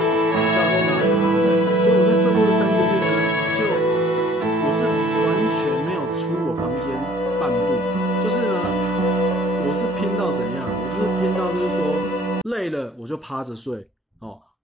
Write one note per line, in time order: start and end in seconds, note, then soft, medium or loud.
0.00 0.30 A2 medium
0.00 0.37 D3 medium
0.00 0.37 E3 medium
0.00 1.04 E3 medium
0.00 0.12 E4 medium
0.00 0.34 E4 medium
0.00 0.35 A4 medium
0.12 0.48 E4 medium
0.17 0.27 A5 medium
0.34 2.31 A2 medium
0.34 0.70 E4 medium
0.34 0.44 A4 medium
0.34 1.00 C#5 medium
0.51 0.61 E5 medium
0.57 0.92 E3 medium
0.67 1.03 F#4 medium
0.67 0.77 E5 medium
0.79 1.01 D3 soft
0.84 0.94 B5 medium
1.00 1.37 E3 medium
1.00 1.36 G3 medium
1.00 1.67 E4 medium
1.00 1.10 A4 medium
1.00 2.35 B4 medium
1.17 1.27 A5 medium
1.24 1.59 E4 medium
1.33 3.03 F#3 medium
1.33 1.43 A5 medium
1.45 1.81 E3 medium
1.50 1.60 B5 medium
1.66 2.03 E4 medium
1.66 3.67 E4 medium
1.66 1.77 A4 medium
1.83 1.93 A5 medium
1.90 2.26 E3 medium
2.12 2.48 E4 medium
2.17 2.27 A5 medium
2.33 4.38 A2 medium
2.33 2.44 A4 medium
2.33 2.67 A4 medium
2.50 2.61 E5 medium
2.58 2.94 E3 medium
2.68 3.02 A4 medium
2.68 2.78 E5 medium
2.81 3.03 D3 soft
2.85 2.96 B5 medium
3.02 3.38 E3 medium
3.02 3.39 E3 medium
3.02 3.13 A4 medium
3.02 3.71 C#5 medium
3.18 3.29 A5 medium
3.26 3.62 E4 medium
3.36 3.72 D3 medium
3.36 3.46 A5 medium
3.47 3.85 E3 soft
3.53 3.64 B5 medium
3.71 4.41 E3 medium
3.71 4.09 E4 medium
3.71 4.43 F#4 medium
3.71 3.82 A4 medium
3.71 4.43 B4 medium
3.89 4.00 A5 medium
3.95 4.33 E3 medium
4.18 4.56 E4 soft
4.24 4.35 A5 soft
4.41 6.53 A2 medium
4.41 6.33 E3 medium
4.41 6.36 E4 medium
4.41 6.36 A4 medium
4.41 4.53 A4 medium
4.60 4.71 E5 medium
4.66 5.04 E3 medium
4.78 4.89 E5 medium
4.90 5.14 D3 soft
4.96 5.07 B5 medium
5.15 5.53 E3 soft
5.15 5.25 A4 medium
5.32 5.43 A5 medium
5.38 5.76 E4 medium
5.50 5.61 A5 medium
5.63 6.01 E3 soft
5.68 5.79 B5 medium
5.86 6.25 E4 soft
5.86 5.97 A4 medium
6.04 6.15 A5 medium
6.09 6.48 E3 soft
6.34 6.57 E4 soft
6.41 6.51 A5 medium
6.56 8.59 B1 medium
6.56 10.64 F#3 medium
6.56 10.63 D4 medium
6.56 10.63 B4 medium
6.56 6.68 B4 medium
6.92 7.46 D4 soft
6.92 7.03 F#5 soft
7.09 7.19 B4 medium
7.26 7.81 C#5 soft
7.44 7.54 D5 medium
7.60 8.15 D4 soft
7.60 7.71 B4 medium
7.78 7.88 D5 soft
7.94 8.49 F#3 soft
7.94 8.05 B5 soft
8.12 8.22 B4 medium
8.29 8.83 D4 soft
8.29 8.39 F#5 soft
8.47 8.57 B5 soft
8.63 10.64 B1 medium
8.63 8.73 B4 medium
8.97 9.51 F#3 soft
8.97 9.07 F#5 medium
9.13 9.23 B4 medium
9.31 9.85 C#5 soft
9.48 9.58 D5 soft
9.64 10.19 D4 soft
9.64 9.74 B4 medium
9.81 9.91 D5 soft
9.99 10.54 F#3 soft
9.99 10.09 B5 soft
10.16 10.26 B4 medium
10.32 10.87 D4 soft
10.32 10.44 F#5 soft
10.50 10.60 B5 soft
10.67 12.41 B1 medium
10.67 12.41 F#3 medium
10.67 12.41 D4 medium
10.67 12.41 B4 medium
10.67 10.77 B4 medium
11.00 11.55 F#3 soft
11.00 11.12 F#5 medium
11.18 11.28 B4 medium
11.35 11.89 C#5 soft
11.51 11.62 D5 soft
11.68 12.23 D4 soft
11.68 11.78 B4 medium
11.85 11.96 D5 soft
12.01 12.41 F#3 soft
12.01 12.12 B5 soft
12.19 12.30 B4 medium
12.37 12.41 D4 soft
12.37 12.41 F#5 soft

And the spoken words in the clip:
考上好大学嘛，对不对？所以我在最后的三个月呢，就我是完全没有出我房间半步，就是呢，我是拼到怎样，我就是拼到就是说累了我就趴着睡哦。